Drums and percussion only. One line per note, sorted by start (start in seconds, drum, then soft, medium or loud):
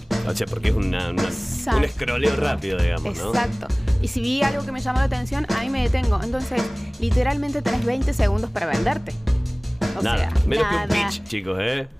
0.11 snare medium
0.11 closed hi-hat medium
0.29 closed hi-hat medium
0.47 closed hi-hat medium
0.64 kick medium
0.64 closed hi-hat medium
0.82 closed hi-hat soft
1.00 closed hi-hat soft
1.17 snare medium
1.17 closed hi-hat medium
1.36 closed hi-hat soft
1.54 closed hi-hat soft
1.71 kick medium
1.71 closed hi-hat medium
1.90 closed hi-hat soft
2.08 closed hi-hat soft
2.25 snare medium
2.25 closed hi-hat medium
2.43 closed hi-hat soft
2.62 closed hi-hat medium
2.79 kick medium
2.79 closed hi-hat medium
2.97 closed hi-hat soft
3.15 closed hi-hat soft
3.33 snare medium
3.33 closed hi-hat medium
3.52 closed hi-hat soft
3.70 kick medium
3.70 closed hi-hat medium
3.88 kick medium
3.88 closed hi-hat medium
4.06 closed hi-hat soft
4.24 closed hi-hat soft
4.42 snare medium
4.42 closed hi-hat medium
4.60 closed hi-hat medium
4.78 closed hi-hat soft
4.95 kick medium
4.95 closed hi-hat medium
5.14 closed hi-hat soft
5.32 closed hi-hat soft
5.49 snare medium
5.49 closed hi-hat medium
5.68 closed hi-hat soft
5.86 kick medium
5.86 closed hi-hat soft
6.03 kick medium
6.03 closed hi-hat medium
6.22 closed hi-hat medium
6.40 snare soft
6.40 closed hi-hat soft
6.57 snare medium
6.57 closed hi-hat medium
6.76 closed hi-hat medium
6.93 closed hi-hat medium
7.11 kick medium
7.11 closed hi-hat medium
7.30 closed hi-hat soft
7.48 closed hi-hat soft
7.66 snare medium
7.66 closed hi-hat medium
7.83 closed hi-hat soft
8.01 kick medium
8.01 closed hi-hat medium
8.19 kick medium
8.19 closed hi-hat medium
8.38 closed hi-hat soft
8.55 snare soft
8.55 closed hi-hat soft
8.73 snare medium
8.73 closed hi-hat medium
8.91 closed hi-hat soft
9.10 closed hi-hat soft
9.27 kick medium
9.27 closed hi-hat medium
9.45 closed hi-hat soft
9.63 closed hi-hat medium
9.81 snare medium
9.81 closed hi-hat medium
10.00 closed hi-hat medium
10.17 closed hi-hat medium
10.35 kick medium
10.35 closed hi-hat medium
10.54 closed hi-hat soft
10.72 closed hi-hat soft
10.90 snare medium
10.90 closed hi-hat medium
11.08 closed hi-hat medium
11.26 closed hi-hat soft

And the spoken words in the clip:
O sea, porque es una, una- Exacto. un escroleo rápido, digamos, ¿no? Exacto. Y si vi algo que me llamó la atención, ahí me detengo. Entonces, literalmente tenés 20 segundos para venderte. O nada, sea, menos que nada. un pitch, chicos, ¿eh?